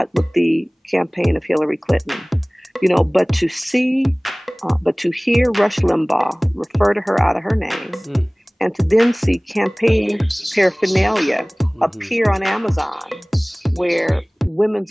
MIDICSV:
0, 0, Header, 1, 2, 480
1, 0, Start_track
1, 0, Tempo, 431655
1, 1382, Time_signature, 4, 2, 24, 8
1, 16096, End_track
2, 0, Start_track
2, 0, Title_t, "Drums"
2, 182, Note_on_c, 9, 37, 91
2, 183, Note_on_c, 9, 36, 100
2, 187, Note_on_c, 9, 42, 94
2, 293, Note_off_c, 9, 37, 0
2, 294, Note_off_c, 9, 36, 0
2, 298, Note_off_c, 9, 42, 0
2, 1383, Note_on_c, 9, 36, 127
2, 1384, Note_on_c, 9, 42, 89
2, 1494, Note_off_c, 9, 36, 0
2, 1495, Note_off_c, 9, 42, 0
2, 1745, Note_on_c, 9, 42, 76
2, 1856, Note_off_c, 9, 42, 0
2, 2103, Note_on_c, 9, 36, 104
2, 2108, Note_on_c, 9, 42, 99
2, 2214, Note_off_c, 9, 36, 0
2, 2219, Note_off_c, 9, 42, 0
2, 2222, Note_on_c, 9, 42, 80
2, 2334, Note_off_c, 9, 42, 0
2, 2343, Note_on_c, 9, 39, 105
2, 2454, Note_off_c, 9, 39, 0
2, 2583, Note_on_c, 9, 36, 94
2, 2694, Note_off_c, 9, 36, 0
2, 2704, Note_on_c, 9, 42, 75
2, 2815, Note_off_c, 9, 42, 0
2, 2946, Note_on_c, 9, 42, 95
2, 3057, Note_off_c, 9, 42, 0
2, 3063, Note_on_c, 9, 37, 95
2, 3174, Note_off_c, 9, 37, 0
2, 3185, Note_on_c, 9, 42, 77
2, 3296, Note_off_c, 9, 42, 0
2, 3303, Note_on_c, 9, 36, 119
2, 3305, Note_on_c, 9, 42, 91
2, 3414, Note_off_c, 9, 36, 0
2, 3416, Note_off_c, 9, 42, 0
2, 3544, Note_on_c, 9, 42, 87
2, 3655, Note_off_c, 9, 42, 0
2, 3663, Note_on_c, 9, 36, 94
2, 3774, Note_off_c, 9, 36, 0
2, 3781, Note_on_c, 9, 42, 76
2, 3892, Note_off_c, 9, 42, 0
2, 4028, Note_on_c, 9, 42, 96
2, 4139, Note_off_c, 9, 42, 0
2, 4142, Note_on_c, 9, 42, 73
2, 4253, Note_off_c, 9, 42, 0
2, 4503, Note_on_c, 9, 36, 97
2, 4614, Note_off_c, 9, 36, 0
2, 4743, Note_on_c, 9, 39, 126
2, 4743, Note_on_c, 9, 42, 83
2, 4854, Note_off_c, 9, 39, 0
2, 4854, Note_off_c, 9, 42, 0
2, 4982, Note_on_c, 9, 37, 92
2, 5093, Note_off_c, 9, 37, 0
2, 5104, Note_on_c, 9, 42, 84
2, 5215, Note_off_c, 9, 42, 0
2, 5222, Note_on_c, 9, 36, 120
2, 5222, Note_on_c, 9, 42, 93
2, 5333, Note_off_c, 9, 36, 0
2, 5334, Note_off_c, 9, 42, 0
2, 5584, Note_on_c, 9, 42, 79
2, 5695, Note_off_c, 9, 42, 0
2, 5942, Note_on_c, 9, 36, 105
2, 5945, Note_on_c, 9, 42, 98
2, 6053, Note_off_c, 9, 36, 0
2, 6056, Note_off_c, 9, 42, 0
2, 6060, Note_on_c, 9, 42, 79
2, 6171, Note_off_c, 9, 42, 0
2, 6181, Note_on_c, 9, 39, 107
2, 6292, Note_off_c, 9, 39, 0
2, 6423, Note_on_c, 9, 36, 95
2, 6534, Note_off_c, 9, 36, 0
2, 6541, Note_on_c, 9, 42, 78
2, 6653, Note_off_c, 9, 42, 0
2, 6784, Note_on_c, 9, 42, 95
2, 6896, Note_off_c, 9, 42, 0
2, 6901, Note_on_c, 9, 37, 90
2, 7012, Note_off_c, 9, 37, 0
2, 7022, Note_on_c, 9, 42, 77
2, 7134, Note_off_c, 9, 42, 0
2, 7142, Note_on_c, 9, 36, 120
2, 7142, Note_on_c, 9, 42, 92
2, 7253, Note_off_c, 9, 36, 0
2, 7253, Note_off_c, 9, 42, 0
2, 7381, Note_on_c, 9, 42, 90
2, 7493, Note_off_c, 9, 42, 0
2, 7502, Note_on_c, 9, 36, 92
2, 7613, Note_off_c, 9, 36, 0
2, 7618, Note_on_c, 9, 42, 78
2, 7729, Note_off_c, 9, 42, 0
2, 7865, Note_on_c, 9, 42, 97
2, 7976, Note_off_c, 9, 42, 0
2, 7981, Note_on_c, 9, 42, 73
2, 7983, Note_on_c, 9, 36, 102
2, 8092, Note_off_c, 9, 42, 0
2, 8094, Note_off_c, 9, 36, 0
2, 8343, Note_on_c, 9, 36, 94
2, 8454, Note_off_c, 9, 36, 0
2, 8581, Note_on_c, 9, 42, 85
2, 8582, Note_on_c, 9, 39, 125
2, 8693, Note_off_c, 9, 39, 0
2, 8693, Note_off_c, 9, 42, 0
2, 8822, Note_on_c, 9, 37, 93
2, 8825, Note_on_c, 9, 46, 53
2, 8933, Note_off_c, 9, 37, 0
2, 8936, Note_off_c, 9, 46, 0
2, 8944, Note_on_c, 9, 42, 87
2, 9055, Note_off_c, 9, 42, 0
2, 9063, Note_on_c, 9, 36, 123
2, 9063, Note_on_c, 9, 42, 90
2, 9174, Note_off_c, 9, 36, 0
2, 9174, Note_off_c, 9, 42, 0
2, 9425, Note_on_c, 9, 42, 79
2, 9536, Note_off_c, 9, 42, 0
2, 9783, Note_on_c, 9, 36, 103
2, 9787, Note_on_c, 9, 42, 99
2, 9894, Note_off_c, 9, 36, 0
2, 9898, Note_off_c, 9, 42, 0
2, 9902, Note_on_c, 9, 42, 78
2, 10013, Note_off_c, 9, 42, 0
2, 10021, Note_on_c, 9, 39, 108
2, 10132, Note_off_c, 9, 39, 0
2, 10263, Note_on_c, 9, 36, 95
2, 10375, Note_off_c, 9, 36, 0
2, 10383, Note_on_c, 9, 42, 76
2, 10494, Note_off_c, 9, 42, 0
2, 10625, Note_on_c, 9, 42, 92
2, 10736, Note_off_c, 9, 42, 0
2, 10742, Note_on_c, 9, 37, 92
2, 10853, Note_off_c, 9, 37, 0
2, 10864, Note_on_c, 9, 42, 82
2, 10975, Note_off_c, 9, 42, 0
2, 10982, Note_on_c, 9, 36, 125
2, 10983, Note_on_c, 9, 42, 90
2, 11094, Note_off_c, 9, 36, 0
2, 11094, Note_off_c, 9, 42, 0
2, 11223, Note_on_c, 9, 42, 88
2, 11334, Note_off_c, 9, 42, 0
2, 11343, Note_on_c, 9, 36, 95
2, 11454, Note_off_c, 9, 36, 0
2, 11460, Note_on_c, 9, 42, 76
2, 11571, Note_off_c, 9, 42, 0
2, 11707, Note_on_c, 9, 42, 100
2, 11819, Note_off_c, 9, 42, 0
2, 11822, Note_on_c, 9, 42, 73
2, 11933, Note_off_c, 9, 42, 0
2, 12183, Note_on_c, 9, 36, 97
2, 12294, Note_off_c, 9, 36, 0
2, 12422, Note_on_c, 9, 39, 127
2, 12422, Note_on_c, 9, 42, 81
2, 12533, Note_off_c, 9, 42, 0
2, 12534, Note_off_c, 9, 39, 0
2, 12662, Note_on_c, 9, 37, 90
2, 12773, Note_off_c, 9, 37, 0
2, 12783, Note_on_c, 9, 42, 86
2, 12895, Note_off_c, 9, 42, 0
2, 12902, Note_on_c, 9, 36, 122
2, 12902, Note_on_c, 9, 42, 91
2, 13013, Note_off_c, 9, 36, 0
2, 13014, Note_off_c, 9, 42, 0
2, 13264, Note_on_c, 9, 42, 81
2, 13375, Note_off_c, 9, 42, 0
2, 13622, Note_on_c, 9, 36, 101
2, 13626, Note_on_c, 9, 42, 96
2, 13733, Note_off_c, 9, 36, 0
2, 13737, Note_off_c, 9, 42, 0
2, 13742, Note_on_c, 9, 42, 82
2, 13853, Note_off_c, 9, 42, 0
2, 13861, Note_on_c, 9, 39, 108
2, 13972, Note_off_c, 9, 39, 0
2, 14103, Note_on_c, 9, 36, 97
2, 14214, Note_off_c, 9, 36, 0
2, 14223, Note_on_c, 9, 42, 79
2, 14334, Note_off_c, 9, 42, 0
2, 14465, Note_on_c, 9, 42, 94
2, 14576, Note_off_c, 9, 42, 0
2, 14583, Note_on_c, 9, 37, 92
2, 14694, Note_off_c, 9, 37, 0
2, 14704, Note_on_c, 9, 42, 78
2, 14815, Note_off_c, 9, 42, 0
2, 14823, Note_on_c, 9, 36, 120
2, 14823, Note_on_c, 9, 42, 92
2, 14934, Note_off_c, 9, 36, 0
2, 14934, Note_off_c, 9, 42, 0
2, 15063, Note_on_c, 9, 42, 86
2, 15174, Note_off_c, 9, 42, 0
2, 15183, Note_on_c, 9, 36, 93
2, 15294, Note_off_c, 9, 36, 0
2, 15299, Note_on_c, 9, 42, 74
2, 15411, Note_off_c, 9, 42, 0
2, 15547, Note_on_c, 9, 42, 99
2, 15658, Note_off_c, 9, 42, 0
2, 15661, Note_on_c, 9, 42, 75
2, 15663, Note_on_c, 9, 36, 101
2, 15772, Note_off_c, 9, 42, 0
2, 15775, Note_off_c, 9, 36, 0
2, 16023, Note_on_c, 9, 36, 96
2, 16096, Note_off_c, 9, 36, 0
2, 16096, End_track
0, 0, End_of_file